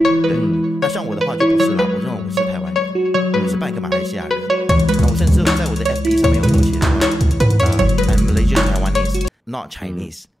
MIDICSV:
0, 0, Header, 1, 5, 480
1, 0, Start_track
1, 0, Key_signature, 4, "minor"
1, 0, Tempo, 387097
1, 58, Time_signature, 4, 2, 24, 8
1, 11510, End_track
2, 0, Start_track
2, 0, Title_t, "Synth pluck"
2, 0, Program_c, 0, 84
2, 59, Note_on_c, 0, 73, 112
2, 265, Note_off_c, 0, 73, 0
2, 294, Note_on_c, 0, 71, 75
2, 973, Note_off_c, 0, 71, 0
2, 1020, Note_on_c, 0, 73, 77
2, 1471, Note_off_c, 0, 73, 0
2, 1500, Note_on_c, 0, 71, 78
2, 1706, Note_off_c, 0, 71, 0
2, 1740, Note_on_c, 0, 73, 88
2, 1946, Note_off_c, 0, 73, 0
2, 1979, Note_on_c, 0, 73, 105
2, 2185, Note_off_c, 0, 73, 0
2, 2216, Note_on_c, 0, 71, 76
2, 2894, Note_off_c, 0, 71, 0
2, 2940, Note_on_c, 0, 73, 86
2, 3391, Note_off_c, 0, 73, 0
2, 3418, Note_on_c, 0, 73, 83
2, 3870, Note_off_c, 0, 73, 0
2, 3897, Note_on_c, 0, 73, 106
2, 4104, Note_off_c, 0, 73, 0
2, 4138, Note_on_c, 0, 71, 74
2, 4815, Note_off_c, 0, 71, 0
2, 4858, Note_on_c, 0, 73, 83
2, 5309, Note_off_c, 0, 73, 0
2, 5339, Note_on_c, 0, 71, 74
2, 5545, Note_off_c, 0, 71, 0
2, 5578, Note_on_c, 0, 73, 97
2, 5784, Note_off_c, 0, 73, 0
2, 5819, Note_on_c, 0, 73, 101
2, 6025, Note_off_c, 0, 73, 0
2, 6059, Note_on_c, 0, 71, 84
2, 6736, Note_off_c, 0, 71, 0
2, 6777, Note_on_c, 0, 73, 81
2, 7229, Note_off_c, 0, 73, 0
2, 7259, Note_on_c, 0, 73, 80
2, 7710, Note_off_c, 0, 73, 0
2, 7737, Note_on_c, 0, 73, 109
2, 7944, Note_off_c, 0, 73, 0
2, 7974, Note_on_c, 0, 71, 76
2, 8653, Note_off_c, 0, 71, 0
2, 8700, Note_on_c, 0, 73, 77
2, 9151, Note_off_c, 0, 73, 0
2, 9178, Note_on_c, 0, 71, 82
2, 9385, Note_off_c, 0, 71, 0
2, 9420, Note_on_c, 0, 73, 86
2, 9626, Note_off_c, 0, 73, 0
2, 9659, Note_on_c, 0, 73, 100
2, 9866, Note_off_c, 0, 73, 0
2, 9896, Note_on_c, 0, 71, 80
2, 10574, Note_off_c, 0, 71, 0
2, 10620, Note_on_c, 0, 73, 86
2, 11071, Note_off_c, 0, 73, 0
2, 11100, Note_on_c, 0, 73, 85
2, 11510, Note_off_c, 0, 73, 0
2, 11510, End_track
3, 0, Start_track
3, 0, Title_t, "Synth keys"
3, 0, Program_c, 1, 88
3, 0, Control_c, 1, 64, 127
3, 0, Note_on_c, 1, 52, 75
3, 0, Note_on_c, 1, 56, 87
3, 0, Note_on_c, 1, 64, 92
3, 58, Note_off_c, 1, 52, 0
3, 58, Note_on_c, 1, 52, 89
3, 299, Note_off_c, 1, 56, 0
3, 299, Note_on_c, 1, 56, 77
3, 523, Note_off_c, 1, 52, 0
3, 538, Note_on_c, 1, 52, 76
3, 1018, Note_off_c, 1, 64, 0
3, 1499, Note_off_c, 1, 56, 0
3, 1738, Note_off_c, 1, 52, 0
3, 1739, Note_on_c, 1, 64, 84
3, 1979, Note_off_c, 1, 64, 0
3, 1980, Note_on_c, 1, 54, 96
3, 1993, Control_c, 1, 64, 0
3, 2195, Control_c, 1, 64, 127
3, 2219, Note_on_c, 1, 56, 79
3, 2444, Note_off_c, 1, 54, 0
3, 2459, Note_on_c, 1, 54, 83
3, 3419, Note_off_c, 1, 56, 0
3, 3659, Note_off_c, 1, 54, 0
3, 3659, Note_on_c, 1, 66, 87
3, 3899, Note_on_c, 1, 54, 88
3, 4140, Note_on_c, 1, 56, 72
3, 4365, Note_off_c, 1, 54, 0
3, 4380, Note_on_c, 1, 54, 79
3, 4859, Note_off_c, 1, 66, 0
3, 5339, Note_off_c, 1, 56, 0
3, 5578, Note_on_c, 1, 66, 84
3, 5579, Note_off_c, 1, 54, 0
3, 5818, Note_off_c, 1, 66, 0
3, 5819, Note_on_c, 1, 52, 89
3, 5836, Control_c, 1, 64, 0
3, 6020, Control_c, 1, 64, 127
3, 6059, Note_on_c, 1, 56, 84
3, 6284, Note_off_c, 1, 52, 0
3, 6299, Note_on_c, 1, 52, 77
3, 7259, Note_off_c, 1, 56, 0
3, 7499, Note_off_c, 1, 52, 0
3, 7499, Note_on_c, 1, 64, 95
3, 7738, Note_on_c, 1, 52, 89
3, 7978, Note_on_c, 1, 56, 80
3, 8204, Note_off_c, 1, 52, 0
3, 8219, Note_on_c, 1, 52, 78
3, 8699, Note_off_c, 1, 64, 0
3, 9178, Note_off_c, 1, 56, 0
3, 9419, Note_off_c, 1, 52, 0
3, 9420, Note_on_c, 1, 64, 85
3, 9659, Note_off_c, 1, 64, 0
3, 9659, Note_on_c, 1, 54, 94
3, 9676, Control_c, 1, 64, 0
3, 9855, Control_c, 1, 64, 127
3, 9899, Note_on_c, 1, 56, 82
3, 10125, Note_off_c, 1, 54, 0
3, 10139, Note_on_c, 1, 54, 85
3, 11099, Note_off_c, 1, 56, 0
3, 11338, Note_on_c, 1, 66, 88
3, 11339, Note_off_c, 1, 54, 0
3, 11510, Note_off_c, 1, 66, 0
3, 11510, End_track
4, 0, Start_track
4, 0, Title_t, "808-style bass"
4, 0, Program_c, 2, 38
4, 5818, Note_on_c, 2, 37, 106
4, 6171, Note_off_c, 2, 37, 0
4, 6184, Note_on_c, 2, 37, 114
4, 6425, Note_on_c, 2, 40, 96
4, 6443, Note_off_c, 2, 37, 0
4, 6533, Note_off_c, 2, 40, 0
4, 6538, Note_on_c, 2, 37, 104
4, 7690, Note_off_c, 2, 37, 0
4, 7738, Note_on_c, 2, 37, 104
4, 7978, Note_on_c, 2, 49, 100
4, 7997, Note_off_c, 2, 37, 0
4, 8099, Note_off_c, 2, 49, 0
4, 8106, Note_on_c, 2, 37, 112
4, 8445, Note_off_c, 2, 37, 0
4, 8458, Note_on_c, 2, 37, 106
4, 8689, Note_off_c, 2, 37, 0
4, 8939, Note_on_c, 2, 37, 107
4, 9169, Note_off_c, 2, 37, 0
4, 9179, Note_on_c, 2, 44, 108
4, 9419, Note_on_c, 2, 40, 98
4, 9438, Note_off_c, 2, 44, 0
4, 9546, Note_on_c, 2, 44, 99
4, 9564, Note_off_c, 2, 40, 0
4, 9653, Note_off_c, 2, 44, 0
4, 9660, Note_on_c, 2, 30, 106
4, 10012, Note_off_c, 2, 30, 0
4, 10027, Note_on_c, 2, 30, 117
4, 10266, Note_on_c, 2, 42, 96
4, 10285, Note_off_c, 2, 30, 0
4, 10373, Note_off_c, 2, 42, 0
4, 10379, Note_on_c, 2, 30, 104
4, 11510, Note_off_c, 2, 30, 0
4, 11510, End_track
5, 0, Start_track
5, 0, Title_t, "Drums"
5, 5819, Note_on_c, 9, 42, 79
5, 5943, Note_off_c, 9, 42, 0
5, 5945, Note_on_c, 9, 42, 63
5, 6058, Note_off_c, 9, 42, 0
5, 6058, Note_on_c, 9, 42, 83
5, 6122, Note_off_c, 9, 42, 0
5, 6122, Note_on_c, 9, 42, 73
5, 6186, Note_off_c, 9, 42, 0
5, 6186, Note_on_c, 9, 42, 62
5, 6242, Note_off_c, 9, 42, 0
5, 6242, Note_on_c, 9, 42, 50
5, 6302, Note_off_c, 9, 42, 0
5, 6302, Note_on_c, 9, 42, 88
5, 6426, Note_off_c, 9, 42, 0
5, 6430, Note_on_c, 9, 42, 56
5, 6538, Note_off_c, 9, 42, 0
5, 6538, Note_on_c, 9, 42, 76
5, 6662, Note_off_c, 9, 42, 0
5, 6777, Note_on_c, 9, 38, 119
5, 6779, Note_on_c, 9, 39, 94
5, 6780, Note_on_c, 9, 42, 84
5, 6901, Note_off_c, 9, 38, 0
5, 6903, Note_off_c, 9, 39, 0
5, 6903, Note_off_c, 9, 42, 0
5, 6903, Note_on_c, 9, 42, 61
5, 7017, Note_off_c, 9, 42, 0
5, 7017, Note_on_c, 9, 42, 84
5, 7141, Note_off_c, 9, 42, 0
5, 7143, Note_on_c, 9, 42, 52
5, 7259, Note_off_c, 9, 42, 0
5, 7259, Note_on_c, 9, 42, 84
5, 7383, Note_off_c, 9, 42, 0
5, 7385, Note_on_c, 9, 42, 58
5, 7499, Note_off_c, 9, 42, 0
5, 7499, Note_on_c, 9, 42, 73
5, 7578, Note_off_c, 9, 42, 0
5, 7578, Note_on_c, 9, 42, 72
5, 7658, Note_off_c, 9, 42, 0
5, 7658, Note_on_c, 9, 42, 67
5, 7739, Note_off_c, 9, 42, 0
5, 7739, Note_on_c, 9, 42, 77
5, 7863, Note_off_c, 9, 42, 0
5, 7866, Note_on_c, 9, 42, 61
5, 7979, Note_off_c, 9, 42, 0
5, 7979, Note_on_c, 9, 42, 86
5, 8043, Note_off_c, 9, 42, 0
5, 8043, Note_on_c, 9, 42, 73
5, 8106, Note_off_c, 9, 42, 0
5, 8106, Note_on_c, 9, 42, 63
5, 8162, Note_off_c, 9, 42, 0
5, 8162, Note_on_c, 9, 42, 48
5, 8222, Note_off_c, 9, 42, 0
5, 8222, Note_on_c, 9, 42, 88
5, 8346, Note_off_c, 9, 42, 0
5, 8350, Note_on_c, 9, 42, 58
5, 8459, Note_off_c, 9, 42, 0
5, 8459, Note_on_c, 9, 42, 78
5, 8460, Note_on_c, 9, 38, 94
5, 8461, Note_on_c, 9, 39, 80
5, 8583, Note_off_c, 9, 42, 0
5, 8584, Note_off_c, 9, 38, 0
5, 8585, Note_off_c, 9, 39, 0
5, 8698, Note_on_c, 9, 38, 117
5, 8699, Note_on_c, 9, 39, 97
5, 8700, Note_on_c, 9, 42, 89
5, 8822, Note_off_c, 9, 38, 0
5, 8822, Note_off_c, 9, 42, 0
5, 8822, Note_on_c, 9, 42, 62
5, 8823, Note_off_c, 9, 39, 0
5, 8937, Note_off_c, 9, 42, 0
5, 8937, Note_on_c, 9, 42, 85
5, 9061, Note_off_c, 9, 42, 0
5, 9063, Note_on_c, 9, 42, 55
5, 9179, Note_off_c, 9, 42, 0
5, 9179, Note_on_c, 9, 42, 88
5, 9303, Note_off_c, 9, 42, 0
5, 9305, Note_on_c, 9, 42, 59
5, 9419, Note_off_c, 9, 42, 0
5, 9419, Note_on_c, 9, 42, 71
5, 9498, Note_off_c, 9, 42, 0
5, 9498, Note_on_c, 9, 42, 72
5, 9579, Note_off_c, 9, 42, 0
5, 9579, Note_on_c, 9, 42, 71
5, 9659, Note_off_c, 9, 42, 0
5, 9659, Note_on_c, 9, 42, 78
5, 9783, Note_off_c, 9, 42, 0
5, 9785, Note_on_c, 9, 42, 63
5, 9899, Note_off_c, 9, 42, 0
5, 9899, Note_on_c, 9, 42, 87
5, 9963, Note_off_c, 9, 42, 0
5, 9963, Note_on_c, 9, 42, 73
5, 10027, Note_off_c, 9, 42, 0
5, 10027, Note_on_c, 9, 42, 62
5, 10083, Note_off_c, 9, 42, 0
5, 10083, Note_on_c, 9, 42, 50
5, 10143, Note_off_c, 9, 42, 0
5, 10143, Note_on_c, 9, 42, 87
5, 10267, Note_off_c, 9, 42, 0
5, 10271, Note_on_c, 9, 42, 57
5, 10379, Note_off_c, 9, 42, 0
5, 10379, Note_on_c, 9, 42, 77
5, 10503, Note_off_c, 9, 42, 0
5, 10619, Note_on_c, 9, 38, 117
5, 10620, Note_on_c, 9, 39, 96
5, 10621, Note_on_c, 9, 42, 88
5, 10743, Note_off_c, 9, 38, 0
5, 10743, Note_off_c, 9, 42, 0
5, 10743, Note_on_c, 9, 42, 58
5, 10744, Note_off_c, 9, 39, 0
5, 10858, Note_off_c, 9, 42, 0
5, 10858, Note_on_c, 9, 42, 85
5, 10982, Note_off_c, 9, 42, 0
5, 10984, Note_on_c, 9, 42, 54
5, 11100, Note_off_c, 9, 42, 0
5, 11100, Note_on_c, 9, 42, 84
5, 11224, Note_off_c, 9, 42, 0
5, 11226, Note_on_c, 9, 42, 59
5, 11339, Note_off_c, 9, 42, 0
5, 11339, Note_on_c, 9, 42, 70
5, 11419, Note_off_c, 9, 42, 0
5, 11419, Note_on_c, 9, 42, 71
5, 11510, Note_off_c, 9, 42, 0
5, 11510, End_track
0, 0, End_of_file